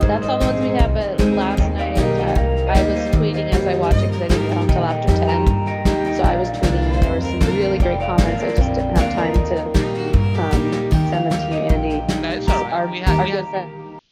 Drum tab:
CC |----------------|----------------|----------------|----------------|
HH |----p-------p---|----p-------p---|----p-------p---|----p-------p---|
SD |o-o-o-o-o-o-o-oo|o-o-o-ooo-o-o-oo|o-o-o-ooo-o-o-oo|o-o-o-o-o-o-o-oo|
BD |o---o---o---o---|o---o---o---o---|o---o---o---o---|o---o---o---o---|

CC |----------------|----------------|----------------|x---------------|
HH |----p-------p---|----p-------p---|----p-------p---|----p-------p---|
SD |o-ooo-ooo-o-o-o-|o-o-o-ooo-o-o-o-|o-o-o-o-o-o-o-o-|o-o-o-o-o-o-o-o-|
BD |o---o---o---o---|o---o---o---o---|o---o---o---o---|o-------o-------|

CC |------x---------|
HH |----------------|
SD |o---------------|
BD |o-----o---------|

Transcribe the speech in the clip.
That's all the ones we have. But That's last have, uh, night, uh. I was tweeting as I watch it because I didn't get home till after ten. So I was tweeting, and there were some really great comments. I just didn't have time to um, send them to you, Andy. No, it's all right. Our, we had our we good had friend